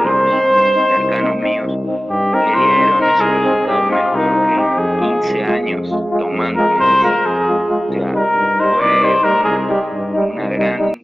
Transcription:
X:1
M:7/8
L:1/8
Q:1/4=134
K:Cm
V:1 name="Flugelhorn"
c6 z | z6 z | z6 z | z6 z |
z6 z | z6 z | z6 z |]
V:2 name="Trumpet"
c6 z | z2 G B c2 B | A2 G F E2 G | A3 z4 |
z B c B A2 z | z B2 c d c B | A G z4 z |]
V:3 name="Euphonium"
z E z E z E E | z E z E z E E | z E z E z E E | z F z F z F F |
z F z F z F F | z E z E z E E | z E z E z E E |]
V:4 name="Trombone" clef=bass
z C z C z C C | z C z C z C C | z C z C z C C | z A, z A, z A, A, |
z A, z A, z A, A, | z G, z G, z G, G, | z G, z G, z G, G, |]
V:5 name="Tuba" clef=bass
C,,2 G,,2 C,,3 | C,,2 G,,2 C,,3 | C,,2 G,,2 C,,3 | F,,2 C,,2 F,,3 |
F,,2 C,,2 F,,3 | C,,2 G,,2 C,,3 | C,,2 G,,2 C,,3 |]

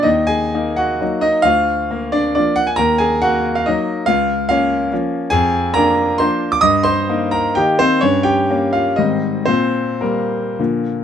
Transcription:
X:1
M:3/4
L:1/16
Q:1/4=133
K:Ebm
V:1 name="Grand piano"
[Ee]2 [Aa]4 [Gg]4 [Ee]2 | [Ff]6 [=D=d]2 [Dd]2 g a | [Bb]2 [Aa]2 [Gg]3 f [Ee]4 | [Ff]4 [Ff]4 z4 |
[K:Gphr] [Aa]4 [Bb]4 [cc']3 d' | [ee']2 [cc']4 [Bb]2 [Gg]2 [Cc]2 | [_D_d]2 [Gg]4 [Ff]2 [Ee]4 | [Cc]4 [B,B]6 z2 |]
V:2 name="Grand piano"
E,,4 [B,E]4 [G,B,E]4 | =D,,4 B,4 [F,B,]4 | E,,4 B,4 [G,B,]4 | D,,4 [B,D]4 [F,B,D]4 |
[K:Gphr] F,,4 [B,D]4 [F,B,D]4 | G,,4 [B,E]4 [E,B,E]4 | G,,4 [B,_D]4 [A,,E,G,C]4 | B,,4 G,4 [B,,D,F,B,]4 |]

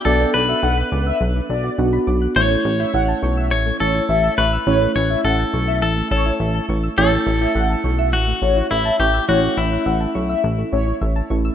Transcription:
X:1
M:4/4
L:1/16
Q:1/4=104
K:Amix
V:1 name="Analog polysynth"
d z2 e f z2 e z2 d2 z4 | c z2 e f z2 e z2 c2 e3 z | c z2 e f z2 e z2 c2 z4 | c z2 e f z2 e z2 c2 e3 z |
c z2 e f z2 e z2 c2 z4 |]
V:2 name="Synth arpeggio sound"
F, B, D F f b d' f' F, B, D F f b d' f' | E, A, C E e a c' e' E, A, C E e a c' e' | E, A, C E e a c' e' E, A, C E e a c' e' | E, A, C E e a c' e' E, A, C E e a c' e' |
E, A, C E e a c' e' E, A, C E e a c' e' |]
V:3 name="Clean electric guitar"
A2 B8 z6 | c8 c2 A4 B2- | B2 c2 A4 A2 A4 z2 | A8 F4 E2 G2 |
F2 E8 z6 |]
V:4 name="Synth keys"
[B,DA]12 [B,DF]4 | [A,CE]16 | [A,CE]16 | [A,CE]16 |
[A,CE]12- [A,CE]2 [A,CE]2 |]
V:5 name="Analog synth bass" clef=bass
B,,,2 B,,,2 B,,,2 C,,2 B,,,2 B,,,2 B,,,2 B,,,2 | A,,,2 A,,,2 A,,,2 B,,,2 A,,,2 A,,,2 A,,,2 A,,,2 | A,,,2 A,,,2 A,,,2 B,,,2 A,,,2 A,,,2 A,,,2 A,,,2 | A,,,2 A,,,2 A,,,2 B,,,2 A,,,2 A,,,2 A,,,2 A,,,2 |
A,,,2 A,,,2 A,,,2 B,,,2 A,,,2 A,,,2 A,,,2 A,,,2 |]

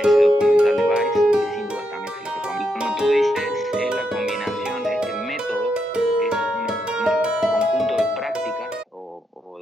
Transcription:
X:1
M:4/4
L:1/8
Q:1/4=162
K:G#m
V:1 name="Nylon-string guitar"
G2 G2 A2 G =G- | =G6 z2 | G2 B2 B2 c2 | B2 d c3 z2 |
A2 c2 c2 d2 | e2 c e3 z2 |]
V:2 name="Cuban tres"
C2 G C2 G2 =G- | =G A2 G D G2 D | D2 B2 d B2 E- | E G2 e2 B2 e |
E2 A2 e A2 E- | E G2 e2 B2 d |]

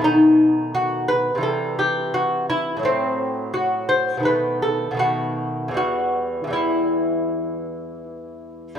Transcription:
X:1
M:4/4
L:1/8
Q:1/4=82
K:Em
V:1 name="Lute"
^D2 F B A G F E | C2 F c B A F2 | F2 E4 z2 |]
V:2 name="Lute" clef=bass
[B,,^D,A,]4 [C,E,G,]4 | [A,,F,A,]4 [B,,^D,A,]2 [B,,D,A,]2 | [E,,E,G,]2 [E,,E,G,]6 |]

